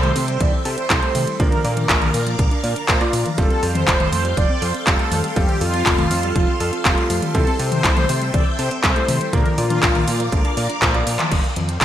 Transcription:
Already playing: C2 G3 C4 E4 A4 C5 E5 G5 C6
0.03 A3, closed hi-hat, high tom
0.16 C3 A3, open hi-hat
0.28 G3, closed hi-hat
0.40 C2 E3 D5, kick, closed hi-hat
0.53 C4
0.65 C3 A4 C5, open hi-hat
0.78 C4, closed hi-hat
0.90 C2 G3 C4 E4 A4, kick, clap, closed hi-hat
1.02 A3, closed hi-hat
1.15 C3 A3, open hi-hat, high tom
1.27 G3, closed hi-hat
1.40 A#1 D3 F3 A#3 D4 A#4 D5 F5 D6, kick, closed hi-hat
1.52 D4, closed hi-hat, high tom
1.64 A#2 D5, open hi-hat
1.77 D4, closed hi-hat, high tom
1.89 A#1 F4 A#4, kick, clap, closed hi-hat
2.02 A#3, closed hi-hat, high tom
2.14 A#2 A#3, open hi-hat
2.26 F3, closed hi-hat
2.39 A#1 D3, kick, closed hi-hat
2.51 D4, closed hi-hat
2.63 A#2 D5, open hi-hat
2.76 D4, closed hi-hat
2.88 A#1 F3 A#3 D4 F4 C5, kick, clap, closed hi-hat
3.01 F3 A#3 D4 D5, closed hi-hat
3.13 A#2 A#3, open hi-hat
3.26 F3, closed hi-hat, high tom
3.38 F1 F3 G3 C4 F4 A4 F5 G5 C6, kick, closed hi-hat
3.50 C4, closed hi-hat
3.63 F2 A4 C5, open hi-hat
3.75 C4, closed hi-hat, high tom
3.88 F1 F4 C5, kick, clap, closed hi-hat
4.00 A3, closed hi-hat, high tom
4.12 F2 A3, open hi-hat
4.25 G3, closed hi-hat
4.37 F1 F3 D5, kick, closed hi-hat
4.50 C4
4.62 F2 A4 C5, open hi-hat
4.74 C4, closed hi-hat
4.87 F1 G3 C4 F4 A4, kick, clap, closed hi-hat
4.99 A3, closed hi-hat
5.12 F2 A3, open hi-hat, high tom
5.24 G3, closed hi-hat
5.36 F1 F3 G3 C4 F4 G4 A4 A5, kick, closed hi-hat
5.49 C4, closed hi-hat, high tom
5.61 F2 F4 A4, open hi-hat
5.74 C4, closed hi-hat
5.86 F1 F4, kick, clap, closed hi-hat
5.98 A3, closed hi-hat, high tom
6.11 F2 A3, open hi-hat
6.23 G3, closed hi-hat
6.36 F1 F3, kick, closed hi-hat
6.48 C4
6.60 F2 A4, open hi-hat
6.73 C4, closed hi-hat
6.85 F1 G3 C4 F4 A4, kick, clap, closed hi-hat
6.98 A3, closed hi-hat
7.10 F2 A3, open hi-hat
7.22 G3, closed hi-hat, high tom
7.35 C2 E3 G3 C4 E4 A4 E5 G5, kick, closed hi-hat
7.47 C4, closed hi-hat
7.59 C3 A4 C5, open hi-hat
7.72 C4, closed hi-hat, high tom
7.84 C2 E4 C5, kick, clap, closed hi-hat
7.97 A3, closed hi-hat, high tom
8.09 C3 A3, open hi-hat
8.22 G3, closed hi-hat
8.34 C2 E3 D5, kick, closed hi-hat
8.46 C4
8.59 C3 A4 C5, open hi-hat
8.71 C4, closed hi-hat
8.83 C2 G3 C4 E4 A4 C5, kick, clap, closed hi-hat
8.96 A3, closed hi-hat
9.08 C3 A3, open hi-hat, high tom
9.21 G3, closed hi-hat
9.33 A#1 D3 F3 A#3 D4 A#4 D5 F5 D6, kick, closed hi-hat
9.46 D4, closed hi-hat, high tom
9.58 A#2 F4 D5, open hi-hat
9.70 D4, closed hi-hat, high tom
9.83 A#1 F4, kick, clap, closed hi-hat
9.95 A#3, closed hi-hat, high tom
10.08 A#2 A#3, open hi-hat
10.20 F3, closed hi-hat
10.32 A#1 D3, kick, closed hi-hat
10.45 D4, closed hi-hat
10.57 A#2 D5, open hi-hat
10.70 D4, closed hi-hat
10.82 A#1 F3 A#3 D4 F4 C5, kick, clap, closed hi-hat
10.94 F3 A#3 D4 D5, closed hi-hat
11.07 A#2 A#3, open hi-hat
11.19 F3, clap, closed hi-hat, high tom
11.32 F1 A4 F5 G5 C6, kick, closed hi-hat, crash
11.44 closed hi-hat
11.56 F2, closed hi-hat, high tom
11.69 closed hi-hat
11.81 F1, kick, clap, closed hi-hat

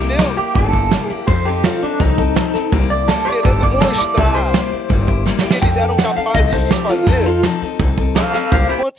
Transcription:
Already playing: C2
0.00 A#3 E4 G4, closed hi-hat
0.18 C3 G3 A#3 E4 G4, snare, closed hi-hat
0.36 A#3 E4 G4, muted upright bass stroke, closed hi-hat
0.55 G1 G3 A#3 E4 G4 A4, kick, closed hi-hat
0.73 A#3 E4 G4, kick, closed hi-hat
0.91 C3 G3 A#3 E4 G4, snare, closed hi-hat
1.09 A#3 E4 G4, muted upright bass stroke, closed hi-hat
1.27 F2 F3 C4 D#4 A4 C5, kick, closed hi-hat
1.45 C4 D#4 G4 A4, closed hi-hat
1.63 F3 C4 D#4 F4 A4, snare, closed hi-hat
1.82 C4 D4 D#4 A4, muted upright bass stroke, closed hi-hat
1.99 C2 F3 C4 D#4 A4, kick, closed hi-hat
2.18 C4 D#4 A4, kick, closed hi-hat
2.35 F3 C4 D#4 A4, snare, closed hi-hat
2.53 C4 D#4 A4, muted upright bass stroke, snare, closed hi-hat
2.72 C2 C3 G3 A#3 E4 G4, kick, closed hi-hat
2.90 A#3 E4 G4 D5, closed hi-hat
3.08 C3 G3 A#3 E4 G4 A4, snare, closed hi-hat
3.25 E4 G4 D5, muted upright bass stroke, closed hi-hat
3.29 A#3
3.43 G1 G3 A#3 E4 G4 A4, kick, closed hi-hat
3.62 A#3 E4 G4 D5, kick, closed hi-hat
3.79 C3 G3 A#3 E4 G4 A4, snare, closed hi-hat
3.97 A#3 E4 G4 D5, muted upright bass stroke, snare, closed hi-hat
4.16 C2 C3 G3 A#3 E4 G4 A4, kick, closed hi-hat
4.34 A#3 E4 G4 C5, closed hi-hat
4.53 C3 G3 A#3 E4 G4, snare, closed hi-hat
4.70 A#3 E4 G4, muted upright bass stroke, closed hi-hat
4.89 G1 G3 A#3 E4 G4, kick, closed hi-hat
5.07 A#3 E4 G4, kick, closed hi-hat
5.26 C3 G3 A#3 E4 G4, snare
5.39 snare
5.44 A#3 E4 G4, muted upright bass stroke
5.50 snare
5.61 F2 F3 C4 D#4 A4 G5, kick, closed hi-hat
5.79 C4 D#4 A4, closed hi-hat
5.98 F3 C4 D#4 A4 F#5, snare, closed hi-hat
6.16 C4 D#4 A4 F5, muted upright bass stroke, closed hi-hat
6.34 C2 F3 C4 D#4 A4 D#5, kick, closed hi-hat
6.52 C4 D#4 A4 C5, kick, closed hi-hat
6.71 F3 C4 D#4 G4 A4, snare, closed hi-hat
6.89 D#4 F4 A4, muted upright bass stroke, snare, closed hi-hat
6.93 C4
7.06 F2 F3 C4 D#4 A4, kick, closed hi-hat
7.25 C4 D#4 F4 A4, closed hi-hat
7.43 F3 C4 D#4 A4, snare, closed hi-hat
7.62 C4 D#4 A4, muted upright bass stroke, closed hi-hat
7.79 C2 F3 C4 D#4 A4, kick, closed hi-hat
7.98 C4 D#4 A4, kick, closed hi-hat
8.15 F3 C4 D#4 A4 F5, snare, closed hi-hat
8.34 C4 D#4 A4 F5, muted upright bass stroke, snare, closed hi-hat
8.52 C2 C3 G3 A#3 E4 G4 C5 F5, kick, closed hi-hat
8.69 A#3 E4 G4 C5, muted upright bass stroke, closed hi-hat

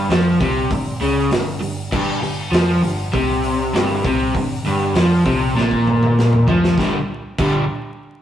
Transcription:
0.09 F2 F3, snare, open hi-hat
0.41 C2 C3, kick, open hi-hat
0.70 G1 G2, kick, open hi-hat
1.00 C#2 C#3, open hi-hat
1.31 G1 G2, snare, open hi-hat
1.61 G1 G2, open hi-hat
1.92 G1 G2, kick, crash
2.21 G1 G2, open hi-hat
2.52 F2 F3, snare, open hi-hat
2.82 G1 G2, open hi-hat
3.13 C2 C3, kick, open hi-hat
3.44 open hi-hat
3.73 G1 G2, snare, open hi-hat
4.04 C2 C3, kick, open hi-hat
4.34 G1 G2, kick, open hi-hat
4.63 G1 G2, open hi-hat
4.94 F2 F3, snare, open hi-hat
5.25 C2 C3, kick, open hi-hat
5.55 A#1 A#2, snare
5.71 kick
5.87 mid tom
6.03 mid tom
6.19 snare
6.33 mid tom
6.47 F2 F3, floor tom
6.64 snare
6.78 G1 G2 D3 G3, kick, snare
7.38 G1 G2 D3 G3, kick, crash

